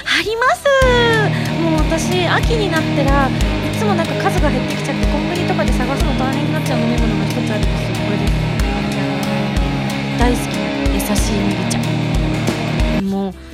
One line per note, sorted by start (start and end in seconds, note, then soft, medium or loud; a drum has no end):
0.81 1.46 D#2 medium
0.81 1.47 A#2 medium
0.81 1.48 A#2 medium
0.81 1.16 D#3 loud
0.81 1.48 D#3 medium
0.81 1.15 F#3 medium
0.81 1.14 A#3 medium
0.81 1.14 D#4 loud
0.81 kick loud
0.81 ride medium
1.13 1.45 D#3 medium
1.13 1.46 F#3 medium
1.13 1.47 A#3 medium
1.13 1.48 D#4 medium
1.13 ride medium
1.45 2.11 D#2 medium
1.45 2.13 A#2 medium
1.45 1.82 D#3 medium
1.45 1.80 F#3 medium
1.45 1.80 A#3 medium
1.45 1.79 D#4 medium
1.45 ride medium
1.49 2.14 D#3 medium
1.78 2.45 F#3 medium
1.78 2.44 A#3 medium
1.78 2.43 D#4 medium
1.78 kick medium
1.78 ride medium
1.83 2.45 D#3 medium
2.12 2.76 D#2 medium
2.12 2.46 A#2 medium
2.12 ride medium
2.16 2.44 D#3 medium
2.43 2.78 D#3 medium
2.43 2.75 D#3 medium
2.43 2.76 F#3 medium
2.43 2.76 A#3 medium
2.43 2.78 D#4 medium
2.43 kick medium
2.43 ride medium
2.48 2.77 A#2 soft
2.76 3.39 D#2 medium
2.76 3.40 A#2 medium
2.76 3.39 D#3 medium
2.76 3.41 D#3 medium
2.76 3.40 F#3 medium
2.76 3.40 A#3 medium
2.76 3.43 D#4 medium
2.76 ride medium
3.08 kick medium
3.08 ride medium
3.41 4.06 G#2 medium
3.41 4.05 G#2 medium
3.41 4.03 D#3 medium
3.41 4.06 D#3 medium
3.41 3.73 G#3 medium
3.41 4.07 G#3 loud
3.41 3.72 C#4 medium
3.41 3.71 D#4 loud
3.41 kick loud
3.41 ride medium
3.72 4.04 G#3 soft
3.72 4.04 C#4 medium
3.72 4.06 D#4 medium
3.72 ride medium
4.04 4.69 G#2 medium
4.04 4.70 D#3 medium
4.04 4.71 D#3 medium
4.04 4.40 G#3 medium
4.04 4.39 C#4 medium
4.04 4.38 D#4 medium
4.04 ride medium
4.08 4.72 G#3 medium
4.37 5.03 G#3 medium
4.37 5.01 C#4 medium
4.37 5.01 D#4 medium
4.37 kick medium
4.37 ride soft
4.70 5.34 G#2 medium
4.70 5.05 D#3 medium
4.70 5.03 G#3 loud
4.70 ride medium
5.02 5.37 G#3 medium
5.02 5.34 G#3 soft
5.02 5.35 C#4 medium
5.02 5.36 D#4 medium
5.02 kick medium
5.02 ride medium
5.06 5.35 D#3 medium
5.34 5.98 G#2 medium
5.34 5.98 D#3 medium
5.34 5.99 D#3 medium
5.34 5.98 G#3 medium
5.34 6.00 G#3 medium
5.34 5.99 C#4 medium
5.34 6.02 D#4 medium
5.34 ride medium
5.68 kick medium
5.68 ride soft
5.99 6.65 D#2 medium
5.99 6.65 A#2 medium
5.99 6.33 D#3 loud
5.99 6.33 F#3 loud
5.99 6.32 A#3 loud
5.99 6.31 D#4 loud
5.99 kick loud
5.99 ride medium
6.04 6.67 A#2 loud
6.04 6.67 D#3 medium
6.31 6.63 D#3 medium
6.31 6.64 F#3 medium
6.31 6.65 A#3 medium
6.31 6.67 D#4 medium
6.31 ride medium
6.64 7.30 D#2 medium
6.64 7.31 A#2 medium
6.64 7.00 D#3 medium
6.64 6.98 F#3 medium
6.64 6.97 A#3 medium
6.64 6.98 D#4 medium
6.64 ride medium
6.68 7.32 D#3 medium
6.98 7.64 D#3 soft
6.98 7.63 F#3 medium
6.98 7.62 A#3 medium
6.98 7.62 D#4 medium
6.98 kick medium
6.98 ride medium
7.30 7.94 D#2 medium
7.30 7.64 A#2 medium
7.30 7.62 D#3 loud
7.30 ride medium
7.62 7.95 A#2 soft
7.62 7.96 D#3 medium
7.62 7.94 D#3 medium
7.62 7.95 F#3 medium
7.62 7.95 A#3 medium
7.62 7.98 D#4 medium
7.62 kick medium
7.62 ride medium
7.95 8.57 D#2 medium
7.95 8.58 A#2 medium
7.95 8.58 D#3 medium
7.95 8.59 D#3 medium
7.95 8.58 F#3 medium
7.95 8.58 A#3 medium
7.95 8.61 D#4 medium
7.95 ride medium
8.27 kick medium
8.27 ride medium
8.59 9.24 C#3 medium
8.59 9.23 C#3 medium
8.59 9.23 G#3 loud
8.59 9.24 G#3 medium
8.59 8.93 C#4 medium
8.59 9.25 C#4 loud
8.59 8.92 D#4 medium
8.59 8.90 G#4 medium
8.59 kick loud
8.59 ride medium
8.92 9.24 C#4 medium
8.92 9.25 D#4 medium
8.92 9.25 G#4 medium
8.92 ride medium
9.23 9.87 C#3 medium
9.23 9.89 G#3 medium
9.23 9.88 G#3 medium
9.23 9.58 C#4 medium
9.23 9.89 C#4 medium
9.23 9.57 D#4 medium
9.23 9.55 G#4 medium
9.23 ride medium
9.56 10.23 C#4 soft
9.56 10.23 D#4 medium
9.56 10.21 G#4 medium
9.56 kick medium
9.56 ride medium
9.88 10.52 C#3 medium
9.88 10.23 G#3 medium
9.88 10.20 C#4 loud
9.88 ride medium
10.21 10.54 G#3 soft
10.21 10.55 C#4 medium
10.21 10.52 C#4 soft
10.21 10.54 D#4 medium
10.21 10.54 G#4 medium
10.21 kick medium
10.21 ride medium
10.52 11.16 C#3 medium
10.52 11.16 G#3 medium
10.52 11.17 G#3 medium
10.52 11.16 C#4 medium
10.52 11.18 C#4 medium
10.52 11.19 D#4 medium
10.52 11.17 G#4 medium
10.52 ride medium
10.86 kick medium
10.86 ride medium
11.17 11.82 D#2 medium
11.17 11.83 A#2 medium
11.17 11.51 D#3 medium
11.17 11.50 F#3 medium
11.17 11.49 A#3 loud
11.17 11.49 D#4 loud
11.17 kick loud
11.17 ride medium
11.22 11.84 D#3 medium
11.49 11.81 D#3 medium
11.49 11.82 F#3 medium
11.49 11.82 A#3 medium
11.49 11.84 D#4 medium
11.49 ride medium
11.82 12.46 D#2 medium
11.82 12.48 A#2 medium
11.82 12.15 D#3 medium
11.82 12.49 D#3 medium
11.82 12.14 F#3 medium
11.82 12.13 A#3 medium
11.82 12.14 D#4 medium
11.82 ride medium
12.14 12.80 D#3 soft
12.14 12.79 F#3 medium
12.14 12.78 A#3 medium
12.14 12.78 D#4 medium
12.14 kick medium
12.14 ride medium
12.33 snare soft
12.47 13.00 D#2 medium
12.47 12.81 A#2 medium
12.47 12.79 D#3 medium
12.47 snare loud
12.47 ride medium
12.79 13.00 A#2 soft
12.79 13.00 D#3 medium
12.79 13.00 F#3 medium
12.79 13.00 A#3 medium
12.79 13.00 D#4 medium
12.79 kick medium
12.79 ride medium